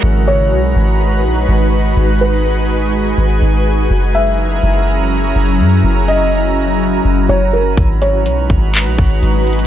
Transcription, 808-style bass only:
\new Staff \with { instrumentName = "808-style bass" } { \clef bass \time 4/4 \key gis \minor \tempo 4 = 124 gis,,4 b,,8 gis,,4 ais,,8 gis,,4 | gis,,2~ gis,,8 gis,,8 gis,,4 | fis,,4. fis,,4. fis,,8 fis,8 | fis,,2~ fis,,8 fis,,8 fis,,4 |
gis,,4 b,,8 gis,,8. ais,,16 gis,,8 gis,,4 | }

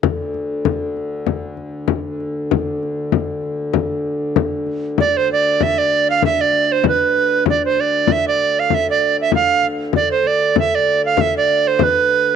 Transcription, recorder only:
\new Staff \with { instrumentName = "Recorder" } { \time 2/4 \key d \dorian \tempo 4 = 97 r2 | r2 | r2 | r2 |
d''16 c''16 d''8 e''16 d''8 f''16 | e''16 d''8 c''16 b'4 | d''16 c''16 d''8 e''16 d''8 f''16 | e''16 d''8 e''16 f''8 r8 |
d''16 c''16 d''8 e''16 d''8 f''16 | e''16 d''8 c''16 b'4 | }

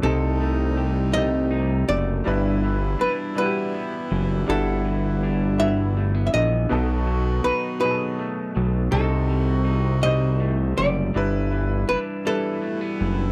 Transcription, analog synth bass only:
\new Staff \with { instrumentName = "Analog synth bass" } { \clef bass \time 6/8 \key g \major \tempo 4. = 54 c,2~ c,8 fis,,8 | g,,4 fis,,8 r4 fis,,8 | g,,2~ g,,8 bes,,8 | b,,4 b,,8 r4 b,,8 |
c,2~ c,8 fis,,8 | g,,4 fis,,8 r4 fis,,8 | }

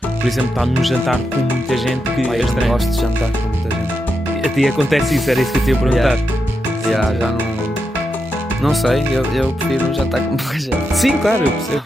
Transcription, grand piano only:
\new Staff \with { instrumentName = "Grand piano" } { \time 4/4 \key e \mixolydian \tempo 4 = 163 <e e' e''>4 <a gis' a'>4 <e e' e''>8 <e e' e''>4 <e e' e''>8~ | <e e' e''>8 <gis gis' b'>4 <e e' e''>4 <gis gis' b'>4 <e e' e''>8 | <e e' e''>4 <a gis' a'>4 <e e' e''>8 <e e' e''>4 <e e' e''>8~ | <e e' e''>8 <gis gis' b'>4 <e e' e''>4 <gis gis' b'>4 <e e' e''>8 |
<e e' e''>4 <a gis' a'>4 <e e' e''>8 <e e' e''>4 <e e' e''>8~ | <e e' e''>8 <gis gis' b'>4 <e e' e''>4 <gis gis' b'>4 <e e' e''>8 | <e e' e''>4 <a gis' a'>4 <e e' e''>8 <e e' e''>4 <e e' e''>8 | r4 <d' e' gis'>8 <d' e' gis'>8 <d' e' gis'>8 r8 <d' e' gis'>8 r8 | }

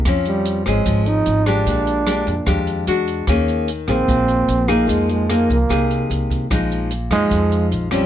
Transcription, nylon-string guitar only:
\new Staff \with { instrumentName = "Nylon-string guitar" } { \time 4/4 \key bes \dorian \tempo 4 = 149 << { <c' des'>4. <c' des' aes'>2 <aes d' g'>8~ | <aes d' g'>4 <aes d' g'>8 r8 <aes d' g'>4 <gis d' fis'>4 | <bes des' aes'>4 r8 <bes aes'>2 <bes ees' aes'>8~ | <bes ees' aes'>4 <bes ees' aes'>8 r8 <bes ees' aes'>2 |
<f aes ees'>4 r8 <f aes ees'>2 <f c' des'>8 | } \\ { f2 f2 | bes,2 f,4 r4 | ees2 bes,2 | f2 c2 |
bes,2 f,2 | } >> }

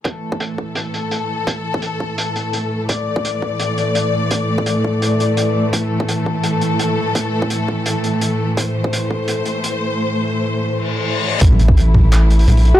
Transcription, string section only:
\new Staff \with { instrumentName = "String section" } { \time 4/4 \key a \minor \tempo 4 = 169 << { a'1~ | a'1 | d''1~ | d''1 |
a'1~ | a'1 | c''1~ | c''1 |
e'1 | } \\ { <a, e a>1~ | <a, e a>1~ | <a, e a>1~ | <a, e a>1~ |
<a, e a>1~ | <a, e a>1~ | <a, e a>1~ | <a, e a>1 |
<e a>1 | } >> }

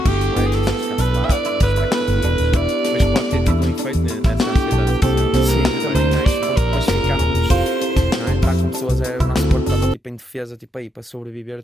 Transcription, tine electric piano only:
\new Staff \with { instrumentName = "Tine electric piano" } { \time 4/4 \key g \mixolydian \tempo 4 = 97 <b d' e' a'>8 <b d' e' b'>2 r8 <b d' e' a'>4 | <b d' e' g'>8 <b d' e' a'>2 r8 <b d' e' a'>4 | <bes d' e' g'>8 <bes d' e' g'>2 r8 <ais cis' eis' aes'>4 | <c' e' g' a'>8 <c' e' g' c''>2 r8 <c' e' f' fis' a'>4 | }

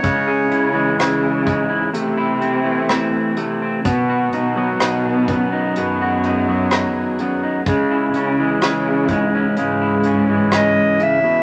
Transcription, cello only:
\new Staff \with { instrumentName = "Cello" } { \clef bass \time 4/4 \key cis \minor \tempo 4 = 63 cis8 cis8 cis4 c2 | b,8 b,8 b,4 fis,2 | cis8 cis8 cis4 gis,2 | }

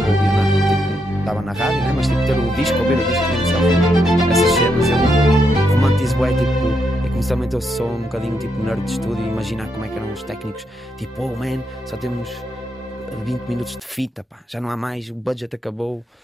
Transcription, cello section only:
\new Staff \with { instrumentName = "Cello section" } { \clef bass \time 3/4 \key c \major \tempo 4 = 118 g,2 g,8 r8 | c2 e,4 | f,2. | e,4 d,4 g,4 |
c2~ c8 r8 | c,2.~ | c,2~ c,8 r8 | c,2.~ |
c,2. | }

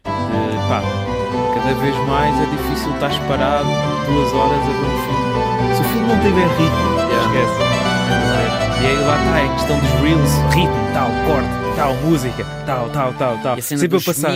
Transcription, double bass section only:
\new Staff \with { instrumentName = "Double bass section" } { \clef bass \time 3/4 \key g \major \tempo 4 = 119 g,,8 g,,8 g,,8 g,,8 b,,8 b,,8 | c,8 c,8 c,8 c,8 c,8 c,8 | d,8 d,8 d,8 d,8 c,8 c,8 | b,,8 b,,8 b,,8 b,,8 b,,8 b,,8 |
e,,4 e,,4 a,,4 | b,,4 b,,4 a,,4 | c,4 d,4 d,4 | g,,4 b,,4 a,,4 |
\key d \major r2. | }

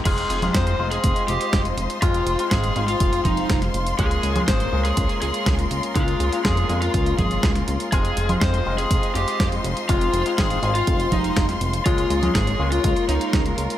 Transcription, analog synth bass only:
\new Staff \with { instrumentName = "Analog synth bass" } { \clef bass \time 4/4 \key f \minor \tempo 4 = 122 f,,8 f,,8 f,8 f,,8 f,,8 f,,8 f,,8 f,,8 | f,,8 f,,8 aes,,8 aes,,8 f,,8 f,,8 f,,8 f,,8 | des,8 des,8 aes,,8 des,8 des,8 des,8 des,8 des,8 | des,8 des,8 f,8 f,8 des,8 aes,,8 des,8 des,8 |
f,,8 f,,8 f,8 f,,8 f,,8 f,,8 f,,8 f,,8 | f,,8 f,,8 aes,,8 aes,,8 f,,8 f,,8 f,,8 f,,8 | des,8 des,8 aes,,8 des,8 des,8 des,8 des,8 des,8 | }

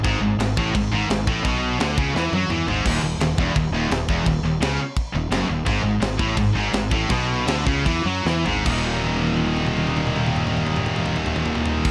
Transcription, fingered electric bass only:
\new Staff \with { instrumentName = "Fingered electric bass" } { \clef bass \time 4/4 \key ees \minor \tempo 4 = 171 gis,,8 gis,,8 gis,,8 a,,8 gis,,8 gis,,8 gis,,8 a,,8 | b,,4 d,8 cis,8 e,8 fis,8 e,8 gis,,8 | ees,,8 ees,,8 ees,,8 fes,,8 ees,,8 ees,,8 ees,,8 fes,,8 | ees,,8 ees,,8 des,8 r4 ees,,8 ges,,8 ees,,8 |
gis,,8 gis,,8 gis,,8 a,,8 gis,,8 gis,,8 gis,,8 a,,8 | b,,4 d,8 cis,8 e,8 fis,8 e,8 gis,,8 | ees,,1~ | ees,,1 | }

